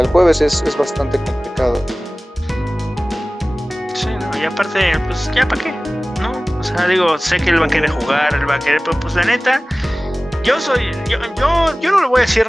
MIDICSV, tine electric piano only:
0, 0, Header, 1, 2, 480
1, 0, Start_track
1, 0, Tempo, 612245
1, 35, Time_signature, 4, 2, 24, 8
1, 9744, End_track
2, 0, Start_track
2, 0, Title_t, "Tine electric piano"
2, 0, Program_c, 0, 4
2, 26, Note_on_c, 0, 54, 99
2, 28, Note_on_c, 0, 64, 87
2, 30, Note_on_c, 0, 68, 82
2, 32, Note_on_c, 0, 70, 92
2, 34, Note_on_c, 0, 75, 108
2, 376, Note_off_c, 0, 54, 0
2, 377, Note_off_c, 0, 64, 0
2, 378, Note_off_c, 0, 68, 0
2, 379, Note_off_c, 0, 70, 0
2, 380, Note_off_c, 0, 75, 0
2, 417, Note_on_c, 0, 54, 96
2, 419, Note_on_c, 0, 64, 88
2, 420, Note_on_c, 0, 68, 88
2, 423, Note_on_c, 0, 70, 94
2, 424, Note_on_c, 0, 75, 106
2, 502, Note_off_c, 0, 54, 0
2, 505, Note_off_c, 0, 64, 0
2, 507, Note_off_c, 0, 68, 0
2, 508, Note_off_c, 0, 70, 0
2, 511, Note_off_c, 0, 75, 0
2, 512, Note_on_c, 0, 54, 95
2, 514, Note_on_c, 0, 64, 89
2, 516, Note_on_c, 0, 68, 90
2, 517, Note_on_c, 0, 70, 88
2, 520, Note_on_c, 0, 75, 106
2, 1185, Note_off_c, 0, 54, 0
2, 1186, Note_off_c, 0, 64, 0
2, 1187, Note_off_c, 0, 68, 0
2, 1188, Note_off_c, 0, 70, 0
2, 1189, Note_off_c, 0, 75, 0
2, 1232, Note_on_c, 0, 54, 100
2, 1234, Note_on_c, 0, 64, 100
2, 1236, Note_on_c, 0, 68, 93
2, 1238, Note_on_c, 0, 70, 92
2, 1240, Note_on_c, 0, 75, 110
2, 1681, Note_off_c, 0, 54, 0
2, 1682, Note_off_c, 0, 64, 0
2, 1684, Note_off_c, 0, 68, 0
2, 1684, Note_off_c, 0, 70, 0
2, 1685, Note_off_c, 0, 75, 0
2, 1951, Note_on_c, 0, 44, 93
2, 1953, Note_on_c, 0, 56, 78
2, 1956, Note_on_c, 0, 59, 89
2, 1959, Note_on_c, 0, 66, 109
2, 2299, Note_off_c, 0, 44, 0
2, 2300, Note_off_c, 0, 56, 0
2, 2301, Note_off_c, 0, 59, 0
2, 2303, Note_off_c, 0, 66, 0
2, 2334, Note_on_c, 0, 44, 83
2, 2338, Note_on_c, 0, 56, 78
2, 2339, Note_on_c, 0, 59, 89
2, 2342, Note_on_c, 0, 66, 103
2, 2552, Note_off_c, 0, 44, 0
2, 2554, Note_off_c, 0, 56, 0
2, 2555, Note_off_c, 0, 59, 0
2, 2556, Note_off_c, 0, 66, 0
2, 2677, Note_on_c, 0, 44, 97
2, 2680, Note_on_c, 0, 56, 86
2, 2682, Note_on_c, 0, 59, 90
2, 2685, Note_on_c, 0, 66, 104
2, 3124, Note_off_c, 0, 44, 0
2, 3125, Note_off_c, 0, 56, 0
2, 3127, Note_off_c, 0, 59, 0
2, 3128, Note_off_c, 0, 66, 0
2, 3146, Note_on_c, 0, 44, 96
2, 3149, Note_on_c, 0, 56, 83
2, 3152, Note_on_c, 0, 59, 88
2, 3155, Note_on_c, 0, 66, 109
2, 3714, Note_off_c, 0, 44, 0
2, 3716, Note_off_c, 0, 56, 0
2, 3717, Note_off_c, 0, 59, 0
2, 3719, Note_off_c, 0, 66, 0
2, 3867, Note_on_c, 0, 44, 95
2, 3869, Note_on_c, 0, 56, 85
2, 3872, Note_on_c, 0, 59, 86
2, 3875, Note_on_c, 0, 66, 107
2, 4217, Note_off_c, 0, 44, 0
2, 4218, Note_off_c, 0, 56, 0
2, 4219, Note_off_c, 0, 59, 0
2, 4221, Note_off_c, 0, 66, 0
2, 4249, Note_on_c, 0, 44, 102
2, 4251, Note_on_c, 0, 56, 88
2, 4253, Note_on_c, 0, 59, 85
2, 4256, Note_on_c, 0, 66, 110
2, 4347, Note_off_c, 0, 44, 0
2, 4350, Note_off_c, 0, 56, 0
2, 4352, Note_off_c, 0, 59, 0
2, 4355, Note_off_c, 0, 66, 0
2, 4356, Note_on_c, 0, 44, 103
2, 4359, Note_on_c, 0, 56, 87
2, 4361, Note_on_c, 0, 59, 87
2, 4365, Note_on_c, 0, 66, 106
2, 5027, Note_off_c, 0, 44, 0
2, 5029, Note_off_c, 0, 56, 0
2, 5030, Note_off_c, 0, 59, 0
2, 5031, Note_off_c, 0, 66, 0
2, 5072, Note_on_c, 0, 44, 99
2, 5074, Note_on_c, 0, 56, 93
2, 5076, Note_on_c, 0, 59, 93
2, 5079, Note_on_c, 0, 66, 110
2, 5521, Note_off_c, 0, 44, 0
2, 5523, Note_off_c, 0, 56, 0
2, 5524, Note_off_c, 0, 59, 0
2, 5525, Note_off_c, 0, 66, 0
2, 5791, Note_on_c, 0, 61, 94
2, 5795, Note_on_c, 0, 64, 90
2, 5798, Note_on_c, 0, 71, 108
2, 6139, Note_off_c, 0, 61, 0
2, 6141, Note_off_c, 0, 64, 0
2, 6142, Note_off_c, 0, 71, 0
2, 6171, Note_on_c, 0, 61, 99
2, 6175, Note_on_c, 0, 64, 96
2, 6179, Note_on_c, 0, 71, 112
2, 6390, Note_off_c, 0, 61, 0
2, 6392, Note_off_c, 0, 64, 0
2, 6394, Note_off_c, 0, 71, 0
2, 6511, Note_on_c, 0, 61, 93
2, 6515, Note_on_c, 0, 64, 92
2, 6519, Note_on_c, 0, 71, 99
2, 6961, Note_off_c, 0, 61, 0
2, 6963, Note_off_c, 0, 64, 0
2, 6965, Note_off_c, 0, 71, 0
2, 6995, Note_on_c, 0, 61, 101
2, 6998, Note_on_c, 0, 64, 85
2, 7002, Note_on_c, 0, 71, 112
2, 7558, Note_off_c, 0, 61, 0
2, 7560, Note_off_c, 0, 64, 0
2, 7562, Note_off_c, 0, 71, 0
2, 7706, Note_on_c, 0, 54, 97
2, 7709, Note_on_c, 0, 64, 84
2, 7710, Note_on_c, 0, 68, 85
2, 7712, Note_on_c, 0, 70, 94
2, 7714, Note_on_c, 0, 75, 113
2, 8057, Note_off_c, 0, 54, 0
2, 8058, Note_off_c, 0, 64, 0
2, 8058, Note_off_c, 0, 68, 0
2, 8059, Note_off_c, 0, 70, 0
2, 8061, Note_off_c, 0, 75, 0
2, 8095, Note_on_c, 0, 54, 94
2, 8097, Note_on_c, 0, 64, 90
2, 8099, Note_on_c, 0, 68, 88
2, 8102, Note_on_c, 0, 70, 95
2, 8103, Note_on_c, 0, 75, 107
2, 8181, Note_off_c, 0, 54, 0
2, 8183, Note_off_c, 0, 64, 0
2, 8185, Note_off_c, 0, 68, 0
2, 8187, Note_off_c, 0, 70, 0
2, 8189, Note_off_c, 0, 75, 0
2, 8191, Note_on_c, 0, 54, 93
2, 8192, Note_on_c, 0, 64, 94
2, 8195, Note_on_c, 0, 68, 87
2, 8196, Note_on_c, 0, 70, 87
2, 8199, Note_on_c, 0, 75, 104
2, 8865, Note_off_c, 0, 54, 0
2, 8865, Note_off_c, 0, 64, 0
2, 8867, Note_off_c, 0, 68, 0
2, 8868, Note_off_c, 0, 70, 0
2, 8869, Note_off_c, 0, 75, 0
2, 8912, Note_on_c, 0, 54, 97
2, 8913, Note_on_c, 0, 64, 100
2, 8915, Note_on_c, 0, 68, 90
2, 8917, Note_on_c, 0, 70, 96
2, 8919, Note_on_c, 0, 75, 112
2, 9361, Note_off_c, 0, 54, 0
2, 9362, Note_off_c, 0, 64, 0
2, 9363, Note_off_c, 0, 68, 0
2, 9364, Note_off_c, 0, 70, 0
2, 9365, Note_off_c, 0, 75, 0
2, 9631, Note_on_c, 0, 44, 91
2, 9633, Note_on_c, 0, 56, 78
2, 9636, Note_on_c, 0, 59, 81
2, 9638, Note_on_c, 0, 66, 98
2, 9744, Note_off_c, 0, 44, 0
2, 9744, Note_off_c, 0, 56, 0
2, 9744, Note_off_c, 0, 59, 0
2, 9744, Note_off_c, 0, 66, 0
2, 9744, End_track
0, 0, End_of_file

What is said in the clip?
el jueves es, es bastante complicado. Sí, no, y aparte, pues ya para qué, ¿no? O sea, digo, sé que él va a querer jugar, él va a querer, pero pues la neta, yo soy, yo, yo, yo no le voy a decir